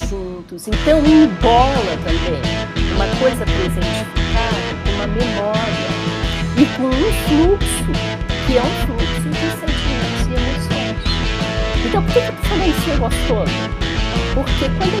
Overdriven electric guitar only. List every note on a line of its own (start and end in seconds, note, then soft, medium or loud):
0.73 0.89 E2 medium
0.73 0.90 E3 medium
0.90 1.04 E2 medium
1.05 1.22 A2 loud
1.05 1.23 A3 loud
1.43 1.59 E2 loud
1.43 1.59 E3 loud
1.58 1.75 A2 medium
1.58 1.75 A3 loud
1.75 1.92 A#2 loud
1.75 1.93 A#3 loud
1.92 2.06 E2 medium
2.08 2.26 E2 medium
2.08 2.26 E3 loud
2.27 2.41 E2 medium
2.43 2.61 A2 medium
2.43 2.61 A3 loud
2.76 2.94 E2 loud
2.76 2.95 E3 loud
2.96 3.12 A2 medium
2.96 3.13 A3 loud
3.13 3.30 A#2 medium
3.13 3.30 A#3 loud
3.32 3.45 E2 medium
3.47 3.64 E2 loud
3.47 3.65 E3 loud
3.65 3.79 E2 medium
3.82 3.99 A2 loud
3.82 3.99 A3 loud
4.16 4.33 E2 loud
4.16 4.34 E3 loud
4.36 4.52 A2 loud
4.36 4.52 A3 loud
4.52 4.68 A#2 medium
4.52 4.69 A#3 loud
4.71 4.83 E2 medium
4.86 5.01 E2 loud
4.86 5.03 E3 loud
5.03 5.17 E2 medium
5.20 5.37 A2 medium
5.20 5.37 A3 loud
5.54 5.71 E2 loud
5.54 5.71 E3 loud
5.72 5.87 A2 loud
5.72 5.88 A3 loud
5.88 6.23 A2 medium
5.88 6.23 A3 loud
6.22 6.38 E2 loud
6.22 6.40 E3 loud
6.40 6.54 E2 medium
6.57 6.74 A2 medium
6.57 6.75 A3 loud
6.92 7.09 E2 medium
6.92 7.10 E3 loud
7.10 7.26 A2 loud
7.10 7.26 A3 loud
7.26 7.43 A#2 medium
7.26 7.44 A#3 loud
7.42 7.57 E2 medium
7.61 7.77 E2 medium
7.61 7.79 E3 loud
7.78 7.92 E2 medium
7.94 8.12 A2 medium
7.94 8.12 A3 loud
8.30 8.47 E2 loud
8.30 8.47 E3 loud
8.46 8.63 A2 medium
8.46 8.64 A3 loud
8.64 8.81 A#2 medium
8.64 8.81 A#3 loud
8.82 8.96 E2 medium
8.99 9.14 E2 medium
8.99 9.16 E3 loud
9.15 9.30 E2 medium
9.34 9.51 A2 medium
9.34 9.51 A3 loud
9.68 9.85 E2 loud
9.68 9.86 E3 loud
9.86 10.03 A2 loud
9.86 10.03 A3 loud
10.04 10.20 A#2 medium
10.04 10.21 A#3 loud
10.22 10.35 E2 medium
10.38 10.54 E2 loud
10.38 10.54 E3 loud
10.56 10.69 E2 medium
10.71 10.88 A2 loud
10.71 10.89 A3 loud
11.06 11.23 E2 medium
11.06 11.23 E3 loud
11.23 11.38 A2 medium
11.23 11.39 A3 loud
11.40 11.74 A2 medium
11.40 11.74 A3 loud
11.75 11.91 E2 loud
11.75 11.92 E3 loud
11.93 12.06 E2 medium
12.09 12.26 A2 medium
12.09 12.26 A3 loud
12.44 12.61 E2 loud
12.44 12.61 E3 loud
12.61 12.78 A2 loud
12.61 12.78 A3 loud
12.80 12.95 A#2 medium
12.80 12.96 A#3 loud
12.94 13.08 E2 medium
13.11 13.28 E2 medium
13.11 13.29 E3 loud
13.29 13.43 E2 medium
13.48 13.64 A2 medium
13.48 13.64 A3 loud
13.82 13.98 E2 loud
13.82 13.98 E3 loud
13.96 14.12 A2 medium
13.96 14.14 A3 loud
14.13 14.31 A#2 medium
14.13 14.32 A#3 loud
14.31 14.45 E2 medium
14.47 14.65 E2 loud
14.47 14.66 E3 loud
14.66 14.80 E2 medium
14.81 14.99 A2 medium
14.81 14.99 A3 loud